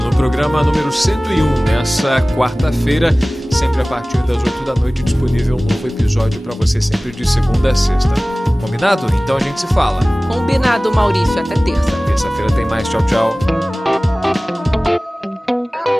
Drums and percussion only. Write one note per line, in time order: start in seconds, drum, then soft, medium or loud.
0.01 closed hi-hat medium
0.12 kick loud
0.12 closed hi-hat medium
0.33 closed hi-hat medium
0.43 closed hi-hat medium
0.63 kick medium
0.63 closed hi-hat soft
0.74 snare loud
0.74 closed hi-hat medium
0.94 closed hi-hat soft
1.04 kick medium
1.04 closed hi-hat medium
1.25 closed hi-hat soft
1.37 closed hi-hat medium
1.56 closed hi-hat medium
1.67 kick medium
1.67 closed hi-hat medium
1.86 closed hi-hat medium
1.98 snare loud
1.98 closed hi-hat medium
2.18 kick loud
2.18 closed hi-hat soft
2.28 closed hi-hat medium
2.48 closed hi-hat medium
2.59 kick medium
2.59 closed hi-hat loud
2.80 closed hi-hat medium
2.91 closed hi-hat medium
3.10 kick medium
3.10 closed hi-hat soft
3.21 snare loud
3.21 closed hi-hat loud
3.42 closed hi-hat soft
3.52 kick medium
3.52 closed hi-hat medium
3.73 closed hi-hat medium
3.85 closed hi-hat medium
4.04 closed hi-hat medium
4.14 kick medium
4.14 closed hi-hat medium
4.34 closed hi-hat medium
4.45 snare loud
4.45 closed hi-hat medium
4.66 closed hi-hat medium
4.76 kick medium
4.76 closed hi-hat medium
4.96 closed hi-hat medium
5.07 kick medium
5.07 closed hi-hat loud
5.28 closed hi-hat medium
5.39 closed hi-hat medium
5.59 closed hi-hat soft
5.69 snare loud
5.69 closed hi-hat medium
5.89 closed hi-hat soft
5.99 kick medium
5.99 closed hi-hat medium
6.20 closed hi-hat medium
6.31 closed hi-hat medium
6.51 closed hi-hat medium
6.62 kick medium
6.62 closed hi-hat medium
6.81 closed hi-hat medium
6.92 snare loud
6.92 closed hi-hat medium
7.13 closed hi-hat medium
7.23 closed hi-hat medium
7.43 closed hi-hat medium
7.54 kick loud
7.54 closed hi-hat loud
7.75 closed hi-hat medium
7.85 closed hi-hat medium
8.05 kick medium
8.05 closed hi-hat soft
8.16 snare loud
8.16 closed hi-hat loud
8.36 closed hi-hat medium
8.46 kick medium
8.46 closed hi-hat medium
8.67 closed hi-hat medium
8.79 closed hi-hat medium
8.98 closed hi-hat medium
9.08 kick medium
9.08 closed hi-hat medium
9.28 closed hi-hat medium
9.40 snare loud
9.40 closed hi-hat medium
9.61 closed hi-hat medium
9.70 kick medium
9.70 closed hi-hat medium
9.90 closed hi-hat medium
10.01 kick loud
10.01 closed hi-hat loud
10.22 closed hi-hat medium
10.33 closed hi-hat medium
10.52 kick medium
10.52 closed hi-hat soft
10.63 snare loud
10.63 closed hi-hat medium
10.84 closed hi-hat soft
10.93 kick medium
10.93 closed hi-hat medium
11.14 closed hi-hat medium
11.26 closed hi-hat medium
11.45 closed hi-hat medium
11.55 kick medium
11.55 closed hi-hat medium
11.75 closed hi-hat medium
11.87 snare loud
11.87 closed hi-hat medium
12.07 kick loud
12.07 closed hi-hat medium
12.17 closed hi-hat medium
12.37 closed hi-hat soft
12.49 kick loud
12.49 closed hi-hat loud
12.69 closed hi-hat medium
12.79 closed hi-hat medium
12.99 kick loud
12.99 closed hi-hat medium
13.10 snare loud
13.10 closed hi-hat loud
13.31 closed hi-hat soft
13.41 kick medium
13.41 closed hi-hat medium
13.62 closed hi-hat medium
13.73 closed hi-hat medium
13.93 closed hi-hat medium
14.03 kick medium
14.03 closed hi-hat medium
14.23 closed hi-hat medium
14.34 snare loud
14.34 closed hi-hat medium
14.55 closed hi-hat medium
14.65 kick medium
14.65 closed hi-hat medium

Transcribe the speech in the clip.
no programa número 101, nessa quarta-feira, sempre a partir das 8 da noite, disponível um novo episódio para você, sempre de segunda a sexta. Combinado? Então a gente se fala. Combinado, Maurício. Até terça. Terça-feira tem mais. Tchau, tchau.